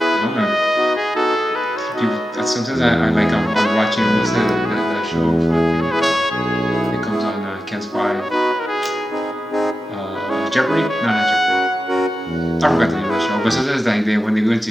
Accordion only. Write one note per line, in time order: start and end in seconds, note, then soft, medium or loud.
0.00 0.16 B3 medium
0.00 0.16 E4 medium
0.00 0.16 G#4 medium
0.76 0.95 B3 medium
0.76 0.95 D#4 soft
0.76 0.95 F#4 medium
1.15 1.34 B3 medium
1.15 1.34 D#4 medium
1.15 1.34 F#4 medium
1.95 2.14 B3 medium
1.95 2.14 D#4 soft
1.95 2.14 F#4 medium
2.36 2.54 B3 medium
2.36 2.54 D#4 medium
2.36 2.54 F#4 medium
3.14 3.34 B3 medium
3.14 3.34 E4 medium
3.14 3.34 G#4 medium
3.54 3.74 B3 medium
3.54 3.74 E4 medium
3.54 3.74 G#4 medium
4.36 4.54 B3 soft
4.36 4.54 E4 medium
4.36 4.54 G#4 medium
4.74 4.92 B3 medium
4.74 4.93 E4 medium
4.74 4.93 G#4 medium
5.52 5.71 B3 medium
5.52 5.71 E4 medium
5.52 5.71 G#4 medium
5.92 6.10 B3 medium
5.92 6.10 E4 medium
5.92 6.11 G#4 medium
6.70 6.89 B3 medium
6.70 6.90 E4 medium
6.70 6.90 G#4 medium
7.10 7.30 B3 medium
7.10 7.31 E4 medium
7.10 7.30 G#4 medium
7.92 8.11 B3 medium
7.92 8.12 D#4 soft
7.92 8.12 F#4 medium
8.32 8.51 B3 medium
8.32 8.51 D#4 medium
8.32 8.51 F#4 medium
9.11 9.31 C4 medium
9.11 9.30 D#4 soft
9.11 9.31 G#4 medium
9.52 9.70 C4 medium
9.52 9.70 D#4 medium
9.52 9.70 G#4 medium
10.28 10.47 G#3 medium
10.28 10.47 C#4 soft
10.28 10.48 E4 medium
10.28 10.48 G#4 medium
10.68 10.87 G#3 medium
10.68 10.87 C#4 medium
10.68 10.87 E4 medium
10.68 10.87 G#4 medium
11.48 11.66 C#4 medium
11.48 11.66 F#4 soft
11.48 11.66 A#4 soft
11.88 12.06 C#4 medium
11.88 12.06 F#4 medium
11.88 12.06 A#4 medium
12.66 12.85 B3 medium
12.66 12.86 E4 medium
12.66 12.86 G#4 medium
13.08 13.26 B3 medium
13.08 13.26 E4 medium
13.08 13.26 G#4 medium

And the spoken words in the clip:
I'm a people sometimes I, I like I'm, I'm watching what's that that, that show fucking uh it comes on uh, KENS Five uh Jeopardy no not Jeopardy I forgot the name of the show but sometimes like they when they go into